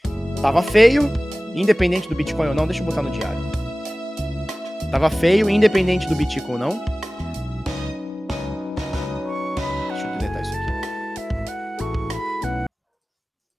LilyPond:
<<
  \new Staff \with { instrumentName = "String section" } { \time 4/4 \key fis \dorian \tempo 4 = 95 <e'' e'''>2~ <e'' e'''>8 <cis'' cis'''>4 <e'' e'''>8~ | <e'' e'''>1 | <fis'' fis'''>2~ <fis'' fis'''>8 <e'' e'''>4. | <dis'' dis'''>8 r8 <dis'' dis'''>8 r16 <dis'' dis'''>16 <dis'' dis'''>8 r8 <dis'' dis'''>8 r8 |
r1 | }
  \new Staff \with { instrumentName = "Flute" } { \time 4/4 \key fis \dorian r1 | r1 | r1 | r2 r8 cis'''8 b''8 fis''8 |
gis''8 a''4 e''8 fis''8 cis'''8 b''8 fis''8 | }
  \new Staff \with { instrumentName = "Vibraphone" } { \time 4/4 \key fis \dorian r4 b'2. | r2. e''4~ | e''8 r4 gis''2~ gis''8~ | gis''8 r2. r8 |
r1 | }
  \new Staff \with { instrumentName = "Tine electric piano" } { \time 4/4 \key fis \dorian <fis a e' gis'>16 r16 <fis a e' gis'>4. r4. <a cis' e' b'>8~ | <a cis' e' b'>16 r16 <a cis' e' b'>4. r2 | <gis cis' e' b'>16 r16 <gis cis' e' fis'>4. r2 | <fis cis' dis' b'>8 r8 <fis cis' dis' b'>8 r16 <fis cis' dis' b'>16 <fis cis' dis' b'>8 r8 <fis cis' dis' b'>8 r8 |
<e' fis' gis' a'>8 r16 <gis e' fis' b'>4~ <gis e' fis' b'>16 r8 <e' fis' gis' a'>4 <a cis' e' b'>8 | }
  \new Staff \with { instrumentName = "Fretless electric bass" } { \clef bass \time 4/4 \key fis \dorian fis,,4 a,,8 cis,16 r4. cis,16 b,,8 | b,,4 cis,8 b,,16 r8. cis,8 r8 dis,8 | e,4 cis,8 e,16 r4. e,16 b,,8 | cis,8 r8 cis,8 r16 cis,16 cis,8 r8 cis,8 r8 |
fis,,4 r8. gis,,16 r8 a,,8. r16 b,,8 | }
  \new DrumStaff \with { instrumentName = "Drums" } \drummode { \time 4/4 <hh bd>8 hh8 <hh ss>8 hh16 bd16 hh8 hh16 bd16 <hh ss>8 hh8 | <hh bd>8 hh8 <hh ss>8 <hh bd>8 hh8 hh8 <hh ss>16 ss16 hh16 bd16 | <hh bd>8 hh8 <hh ss>8 hho16 bd16 hh8 hh16 bd16 <hh ss>16 ss16 hh8 | <cymc bd sn>4 <bd sn>8. <bd sn>16 <bd sn>4 <cymc bd sn>4 |
<hh bd>8 hh16 bd16 <hh ss>8 hh16 bd16 hh8 hh16 bd16 <hh ss>8 hh8 | }
>>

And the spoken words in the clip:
Tava feio, independente do Bitcoin ou não, deixa eu botar no diário. Tava feio, independente do Bitcoin ou não. Deixa eu deletar isso aqui.